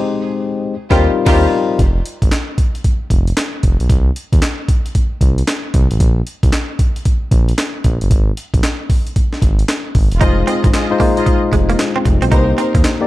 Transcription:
Already playing: G#3 C4 D#4 G4 C5
0.90 D#2 G3 C4 D#4 F4 G4 A#4 C5, kick, snare
1.26 D#2 G3 C4 D#4 F4 G4 A#4 C5, kick, snare, crash
1.79 F1, kick, closed hi-hat
2.06 closed hi-hat
2.22 G#1, kick, closed hi-hat
2.32 snare, clap, closed hi-hat
2.58 kick, closed hi-hat
2.75 closed hi-hat
2.84 kick, closed hi-hat
3.10 F1, kick, closed hi-hat
3.27 closed hi-hat
3.37 snare, clap, closed hi-hat
3.63 F1, kick, closed hi-hat
3.80 B1, closed hi-hat
3.90 C2, kick, closed hi-hat
4.16 closed hi-hat
4.33 D#2, kick, closed hi-hat
4.42 snare, clap, closed hi-hat
4.68 kick, closed hi-hat
4.86 closed hi-hat
4.95 kick, closed hi-hat
5.21 C2, kick, closed hi-hat
5.38 closed hi-hat
5.48 snare, clap, closed hi-hat
5.74 C2, kick, closed hi-hat
5.91 A1, closed hi-hat
6.00 A#1, kick, closed hi-hat
6.27 closed hi-hat
6.43 C2, kick, closed hi-hat
6.53 snare, clap, closed hi-hat
6.79 kick, closed hi-hat
6.96 closed hi-hat
7.05 kick, closed hi-hat
7.31 A#1, kick, closed hi-hat
7.49 closed hi-hat
7.58 snare, clap, closed hi-hat
7.84 A#1, kick, closed hi-hat
8.01 G1, closed hi-hat
8.11 G#1, kick, closed hi-hat
8.37 closed hi-hat
8.54 A#1, kick, closed hi-hat
8.63 snare, clap, closed hi-hat
8.90 kick, open hi-hat
9.07 closed hi-hat
9.16 kick, closed hi-hat
9.33 snare
9.42 G#1, kick, closed hi-hat
9.59 closed hi-hat
9.69 snare, clap, closed hi-hat
9.95 G#1, kick, open hi-hat
10.12 E1, closed hi-hat
10.21 F1 G#3 D#4 F4 G#4 C5 D#5, kick, closed hi-hat
10.47 C4 F4 G#4 D#5, closed hi-hat
10.64 G#1, muted clean electric guitar stroke, kick, closed hi-hat
10.73 F4 G#4 D#5, snare, clap, closed hi-hat
10.90 G#3 D#4 F4 C5
11.00 G#3 A#3 D#4 F4 C5, kick, open hi-hat
11.17 F4 G#4 D#5, closed hi-hat
11.26 muted clean electric guitar stroke, kick, closed hi-hat
11.52 F1 G#3, kick, closed hi-hat
11.70 A#3, closed hi-hat
11.79 snare, clap, closed hi-hat
11.96 C4
12.05 F1, muted clean electric guitar stroke, kick, closed hi-hat
12.22 B1 C4, closed hi-hat
12.31 C2 A#3 D#4 G4 A#4 B4 C5, kick, closed hi-hat
12.39 C5
12.58 C4 D#4 A#4 C5, closed hi-hat
12.75 D#2, muted clean electric guitar stroke, kick, closed hi-hat
12.84 snare, clap, closed hi-hat
13.01 A#3 D#4 G4 D5

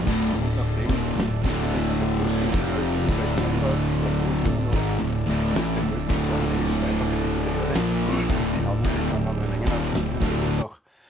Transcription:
0.05 D1 D2 A2 D4 A4 E5, kick, crash
0.33 D1 D2 A2
0.88 D#1 D#2 A#2, kick
1.16 D1 D2 A2, snare, crash
1.44 D1 D2 A2 D3, kick
2.28 crash
2.52 F1 F2 C3 F3, kick
3.08 D1 D2 A2 D3, kick
3.36 snare, crash
4.44 D1 D2 A2, kick, crash
4.73 G#1 G#2 D#3, kick
5.00 D1 D2 A2, snare
5.28 D1 D2 A2
5.54 A1 A2 E3, snare, crash
5.83 D1 D2 A2
6.09 D1 D2 A2 D3, kick
6.65 crash
7.74 A#1 A#2 F3 A#3, snare, crash
8.29 D1 D2 A2, kick
8.57 D1 D2 A2
8.84 D1 D2 A2 G4, kick, crash
9.11 D1 D2 A2
9.41 snare
9.67 D#1 D#2 A#2, kick
9.94 D1 D2 A2, snare, crash
10.21 D1 D2 A2 D3, kick

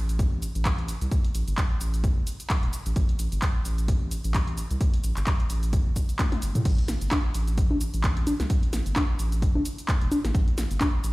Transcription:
Already playing: A1
0.09 closed hi-hat, shaker
0.19 kick, closed hi-hat, shaker
0.42 open hi-hat, shaker
0.55 A1, closed hi-hat, shaker
0.65 kick, clap, closed hi-hat, shaker
0.78 closed hi-hat
0.88 open hi-hat, shaker
1.01 C2, closed hi-hat, shaker
1.11 kick, closed hi-hat, shaker
1.25 open hi-hat
1.35 A1, open hi-hat, shaker
1.47 G1, closed hi-hat, shaker
1.58 kick, clap, closed hi-hat, shaker
1.81 A1, open hi-hat, shaker
1.94 closed hi-hat, shaker
2.04 kick, closed hi-hat, shaker
2.17 G1
2.27 open hi-hat, shaker
2.40 closed hi-hat, shaker
2.50 kick, clap, closed hi-hat, shaker
2.63 E1, closed hi-hat
2.73 open hi-hat, shaker
2.86 A1, closed hi-hat, shaker
2.96 A1, kick, closed hi-hat, shaker
3.09 closed hi-hat
3.19 A1, open hi-hat, shaker
3.32 G1, closed hi-hat, shaker
3.42 kick, clap, closed hi-hat, shaker
3.65 A1, open hi-hat, shaker
3.78 closed hi-hat, shaker
3.88 kick, closed hi-hat, shaker
4.11 open hi-hat, shaker
4.24 A1, closed hi-hat, shaker
4.34 kick, clap, closed hi-hat, shaker
4.47 closed hi-hat
4.58 open hi-hat, shaker
4.71 C2, closed hi-hat, shaker
4.81 kick, closed hi-hat, shaker
4.94 open hi-hat
5.04 A1, open hi-hat, shaker
5.17 G1, clap, closed hi-hat, shaker
5.27 kick, clap, closed hi-hat, shaker
5.40 closed hi-hat
5.50 A1, open hi-hat, shaker
5.63 closed hi-hat, shaker
5.73 kick, closed hi-hat, shaker
5.86 G1
5.96 kick, open hi-hat, shaker
6.09 closed hi-hat, shaker
6.19 kick, clap, closed hi-hat, high tom, shaker
6.32 A1, closed hi-hat, high tom
6.42 G1, open hi-hat, shaker
6.55 A2, closed hi-hat, mid tom, shaker
6.65 A1, kick, closed hi-hat, crash, shaker
6.78 closed hi-hat
6.88 A1, snare, open hi-hat, shaker
7.01 G1, closed hi-hat, shaker
7.11 kick, clap, closed hi-hat, high conga, shaker
7.34 A1, open hi-hat, shaker
7.47 closed hi-hat, shaker
7.58 kick, closed hi-hat, shaker
7.71 high conga
7.81 open hi-hat, shaker
7.94 A1, closed hi-hat, shaker
8.04 kick, clap, closed hi-hat, shaker
8.17 closed hi-hat
8.27 open hi-hat, high conga, shaker
8.40 C2, snare, closed hi-hat, shaker
8.50 kick, closed hi-hat, shaker
8.63 open hi-hat
8.73 A1, snare, open hi-hat, shaker
8.86 G1, closed hi-hat, shaker
8.96 kick, clap, closed hi-hat, high conga, shaker
9.19 A1, open hi-hat, shaker
9.32 closed hi-hat, shaker
9.42 kick, closed hi-hat, shaker
9.55 G1, high conga
9.65 open hi-hat, shaker
9.78 closed hi-hat, shaker
9.88 kick, clap, closed hi-hat, shaker
10.01 E1, closed hi-hat
10.12 open hi-hat, high conga, shaker
10.24 A1, snare, closed hi-hat, shaker
10.35 A1, kick, closed hi-hat, shaker
10.48 closed hi-hat
10.58 A1, snare, open hi-hat, shaker
10.71 G1, closed hi-hat, shaker
10.81 kick, clap, closed hi-hat, high conga, shaker
11.04 A1, open hi-hat, shaker

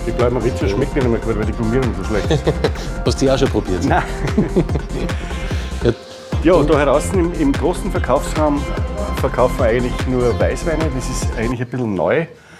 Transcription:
Already playing: F3 A#3 F5
0.00 F3
0.10 F1 E3, closed hi-hat
0.20 C3 G#3, kick, cross-stick, clap, closed hi-hat
0.30 F1 C3 F3, closed hi-hat
0.40 F1 E3 C4, cross-stick, open hi-hat
0.51 F2 G#3, closed hi-hat
0.61 F3, kick, closed hi-hat
0.71 F1 E3, cross-stick, closed hi-hat
0.81 F1 G#3, open hi-hat
0.91 F1 F3, cross-stick, closed hi-hat
1.02 E3, kick, clap, closed hi-hat
1.12 F1 G#3, closed hi-hat
1.22 F1 F3, cross-stick, open hi-hat
1.32 F1 E3, closed hi-hat
1.42 G#3 C4, kick, cross-stick, closed hi-hat
1.53 F1 F3, closed hi-hat
1.63 F1 E3 F3, open hi-hat
1.73 F1 G#3, cross-stick, closed hi-hat
1.83 F3, kick, clap, closed hi-hat
1.93 F1 E3 F3, cross-stick, closed hi-hat
2.04 C2 G#3 C4, open hi-hat
2.14 F1 F3, closed hi-hat
2.24 E3, kick, cross-stick, closed hi-hat
2.34 C2 G#3, closed hi-hat
2.45 C2 F3, cross-stick, open hi-hat
2.55 C2 E3, closed hi-hat
2.65 G#3, kick, clap, closed hi-hat
2.75 F1 F3, cross-stick, closed hi-hat, zap
2.85 F1 E3, open hi-hat
2.96 F1 G#3, cross-stick, closed hi-hat
3.06 F3 F4, kick, closed hi-hat, riser
3.16 F1 E3 F3, closed hi-hat
3.26 F1 F3 G#3, cross-stick, open hi-hat
3.36 F1 F3, closed hi-hat
3.47 E3 F3, kick, cross-stick, clap, closed hi-hat
3.57 F1 F3 G#3, closed hi-hat
3.67 F1 F3 G4, open hi-hat
3.77 F2 E3, cross-stick, closed hi-hat
3.87 G#3, kick, closed hi-hat
3.98 F1 F3, cross-stick, closed hi-hat
4.08 F1 E3, open hi-hat
4.18 F1 G#3, closed hi-hat
4.28 F3, kick, cross-stick, clap, closed hi-hat
4.38 F1 E3, closed hi-hat
4.49 F1 G#3, cross-stick, open hi-hat
4.59 F1 F3, closed hi-hat
4.69 E3 F4, kick, closed hi-hat
4.79 F1 F3 G#3, cross-stick, closed hi-hat
4.89 F1 F3, open hi-hat
5.00 F1 E3, cross-stick, closed hi-hat
5.10 F3 G#3, kick, clap, closed hi-hat
5.20 F1 F3, closed hi-hat
5.30 C2 E3 C4, cross-stick, open hi-hat
5.40 F1 G#3, closed hi-hat
5.51 F3, kick, cross-stick, closed hi-hat
5.61 C2 E3, closed hi-hat
5.71 C2 F3, open hi-hat
5.81 C2 F3, cross-stick, closed hi-hat
6.32 F3 A#3 C4, kick, closed hi-hat, impact
6.42 F1 C3 E3, cross-stick, closed hi-hat
6.53 F1 C3 F3 G#3, open hi-hat
6.63 F1 F3, closed hi-hat
6.73 E3, kick, cross-stick, clap, closed hi-hat
6.83 F1 C3 G#3, closed hi-hat
6.93 F1 F3 C4, cross-stick, open hi-hat
7.04 F2 E3, closed hi-hat
7.14 G#3 C6, kick, closed hi-hat
7.24 F1 F3, cross-stick, closed hi-hat
7.34 F1 E3, open hi-hat
7.45 F1 G#3, cross-stick, closed hi-hat
7.55 F3, kick, clap, closed hi-hat
7.65 F1 E3, closed hi-hat
7.75 F1 G#3, cross-stick, open hi-hat
7.85 F1 F3, closed hi-hat
7.96 E3 C4, kick, cross-stick, closed hi-hat
8.06 F1 F3 G#3, closed hi-hat
8.16 F1 F3, open hi-hat
8.26 F1 E3, cross-stick, closed hi-hat
8.36 F3 G#3, kick, clap, closed hi-hat
8.47 F1 F3, cross-stick, closed hi-hat
8.57 C2 E3 C4, open hi-hat
8.67 F1 G#3, closed hi-hat
8.77 F3, kick, cross-stick, closed hi-hat
8.87 C2 E3, closed hi-hat
8.98 C2 G#3, cross-stick, open hi-hat
9.08 C2 F3, closed hi-hat
9.18 E3, kick, clap, closed hi-hat
9.28 F1 G#3, cross-stick, closed hi-hat
9.38 F1 F3, open hi-hat
9.49 F1 E3, cross-stick, closed hi-hat
9.59 G#3 E4, kick, closed hi-hat
9.69 F1 F3, closed hi-hat
9.79 F1 E3 F3, cross-stick, open hi-hat
9.89 F1 G#3, closed hi-hat
10.00 F3, kick, cross-stick, clap, closed hi-hat
10.10 F1 E3 F3, closed hi-hat
10.20 F1 G#3 F4, open hi-hat
10.30 F2 F3, cross-stick, closed hi-hat
10.40 E3, kick, closed hi-hat
10.51 F1 G#3, cross-stick, closed hi-hat
10.61 F1 F3, open hi-hat
10.71 F1 E3, closed hi-hat
10.81 G#3, kick, cross-stick, clap, closed hi-hat
10.91 F1 F3, closed hi-hat
11.02 F1 E3, cross-stick, open hi-hat
11.12 F1 G#3, closed hi-hat
11.22 F3 F4, kick, closed hi-hat
11.32 F1 E3 F3, cross-stick, closed hi-hat
11.43 F1 F3 G#3, open hi-hat

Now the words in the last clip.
Die blaue Mauritius schmeckt nicht mehr gut, weil die Gummierung so schlecht ist. Hast du die auch schon probiert? Nein. Ja, Ja, da draußen im, im großen Verkaufsraum verkaufen wir eigentlich nur Weißweine. Das ist eigentlich ein bisschen neu,